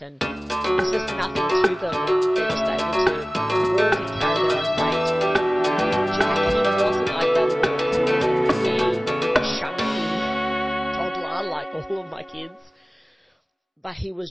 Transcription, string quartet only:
4.76 7.04 E3 medium
4.76 7.04 D4 medium
4.76 7.04 G4 medium
7.06 9.33 C#3 medium
7.06 9.33 B3 medium
7.06 9.33 A4 medium
9.35 12.40 C#4 medium
9.35 12.40 F#4 medium

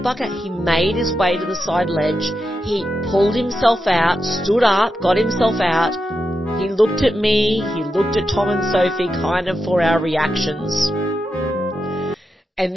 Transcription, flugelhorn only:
0.19 0.49 G#4 medium
0.47 0.59 A4 medium
0.58 0.85 A#4 medium
0.83 0.90 G#4 medium
0.91 1.31 A#4 medium
1.30 1.62 D#5 loud
1.60 1.70 C#5 medium
1.68 2.41 B4 medium
2.42 2.72 G#4 medium
2.71 2.78 A4 medium
2.79 3.08 B4 medium
3.07 3.16 A4 medium
3.15 3.54 G#4 medium
3.53 3.81 F#4 medium
3.79 3.89 E4 medium
3.88 4.36 F#4 medium
4.61 4.88 G#4 medium
4.91 5.02 A#4 medium
5.01 5.39 B4 medium
5.38 6.85 F#4 medium
7.58 7.93 E4 medium
7.93 8.29 G#4 medium
8.33 9.08 F#4 loud
9.07 9.44 E4 medium
9.83 10.15 D#4 medium
10.13 10.23 G#4 medium
10.21 10.61 F#4 medium
10.59 11.28 G#4 medium
11.26 11.34 C#5 medium
11.32 11.70 C5 medium
11.72 12.14 G#4 medium

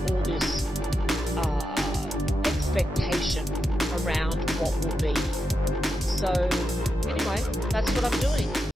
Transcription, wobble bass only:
0.25 1.08 G1 loud
1.10 1.59 A#1 loud
1.77 2.27 G1 loud
2.96 3.79 G1 loud
3.81 4.30 A#1 loud
4.32 5.15 G1 loud
5.16 5.49 G1 loud
5.67 6.51 G1 loud
6.52 7.01 A#1 loud
7.03 7.52 D2 loud
7.54 7.86 A#1 loud
8.04 8.20 A#1 loud
8.38 8.71 G#1 loud

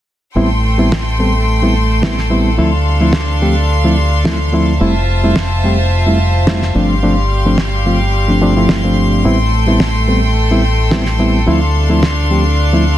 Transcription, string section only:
0.36 2.56 A3 medium
0.36 4.76 A4 medium
0.36 2.56 G5 medium
0.36 2.56 C6 medium
2.58 4.78 D4 medium
2.58 4.78 F5 medium
2.58 4.78 C6 medium
4.80 6.73 F4 medium
4.80 6.73 C5 medium
4.80 6.73 E5 medium
4.80 6.73 A5 medium
6.75 9.23 G3 medium
6.75 9.23 G4 medium
6.75 9.23 F5 medium
6.75 11.43 C6 medium
9.25 11.45 A3 medium
9.25 12.97 A4 medium
9.25 11.45 G5 medium
11.47 12.97 D4 medium
11.47 12.97 F5 medium
11.47 12.97 C6 medium

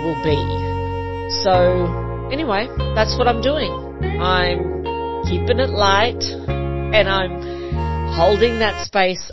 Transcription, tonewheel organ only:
0.00 1.49 C#4 medium
0.00 1.49 A#4 medium
1.53 6.45 C#4 medium
1.53 6.45 F4 medium
1.53 6.45 G#4 medium
1.53 6.45 A#4 medium
6.47 8.84 F4 medium
6.47 8.84 G#4 medium
6.47 8.84 C#5 medium

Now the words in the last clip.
will be. So anyway, that's what I'm doing. I'm keeping it light and I'm holding that space